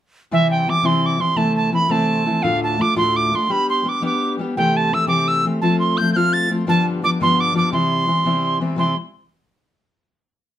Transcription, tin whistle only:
0.33 0.50 E5 medium
0.51 0.71 G5 medium
0.70 0.87 D6 medium
0.86 1.07 C6 medium
1.06 1.22 D6 medium
1.21 1.38 C6 medium
1.37 1.56 A5 medium
1.56 1.73 A5 medium
1.74 1.93 B5 medium
1.92 2.44 A5 medium
2.43 2.63 F5 medium
2.63 2.83 A5 medium
2.81 2.97 D6 medium
2.98 3.18 C6 medium
3.16 3.37 D6 medium
3.35 3.53 C6 medium
3.51 3.69 B5 medium
3.70 3.90 C6 medium
3.89 4.05 D6 medium
4.06 4.34 D6 medium
4.57 4.78 G5 medium
4.77 4.95 A5 medium
4.94 5.07 E6 medium
5.08 5.29 D6 medium
5.28 5.45 E6 medium
5.62 5.79 A5 medium
5.80 5.99 C6 medium
5.97 6.12 G6 medium
6.13 6.35 F6 medium
6.13 6.17 G6 medium
6.33 6.50 A6 medium
6.69 6.86 A5 medium
7.04 7.10 D6 medium
7.23 7.42 C6 medium
7.40 7.57 D6 medium
7.57 7.72 D6 medium
7.73 8.58 C6 medium
8.79 8.96 C6 medium

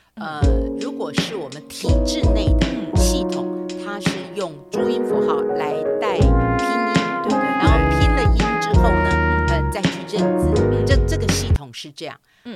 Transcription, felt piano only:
0.41 1.63 A#3 medium
0.41 1.64 C#4 medium
0.45 1.66 G#4 medium
0.45 1.67 C5 medium
1.84 2.17 B3 medium
1.84 2.18 D#4 medium
1.89 2.19 E4 medium
1.89 2.20 C#5 medium
2.22 2.85 B3 medium
2.22 2.86 D#4 medium
2.26 2.87 E4 medium
2.26 2.88 C#5 medium
2.93 4.16 F#3 medium
2.93 4.17 D#4 medium
2.97 4.18 F4 medium
2.97 4.19 C#5 loud
4.73 5.06 G#3 medium
4.73 5.07 B3 medium
4.73 5.08 F#4 medium
4.79 5.09 A#4 medium
5.10 5.74 G#3 medium
5.10 5.75 B3 medium
5.14 5.49 F#4 medium
5.14 5.22 G#4 medium
5.22 5.53 A#4 medium
5.49 5.71 C#5 medium
5.49 5.70 F#5 medium
5.71 5.84 A#4 medium
5.71 5.84 D#5 medium
5.85 6.07 G#4 medium
5.85 6.07 C#5 medium
6.06 6.42 F#4 soft
6.06 6.41 B4 medium
6.18 7.13 G#3 medium
6.18 7.14 C4 medium
6.22 7.15 C#4 medium
6.22 7.16 A#4 medium
7.26 7.64 G#3 medium
7.26 7.65 C4 medium
7.30 7.63 C#4 medium
7.30 7.67 C5 medium
7.62 8.58 E3 medium
7.62 8.58 C#4 medium
7.62 8.59 D#4 medium
7.68 7.75 A#4 medium
7.75 8.64 B4 medium
8.72 9.95 F#3 medium
8.72 9.96 D#4 medium
8.72 9.97 F4 medium
8.78 8.84 C5 medium
8.85 10.01 C#5 medium
10.16 10.53 F#3 medium
10.16 10.54 D#4 medium
10.16 10.55 F4 medium
10.22 10.56 C#5 medium
10.52 11.56 G#3 medium
10.52 11.56 B3 medium
10.52 11.56 F#4 medium
10.58 11.56 A#4 medium

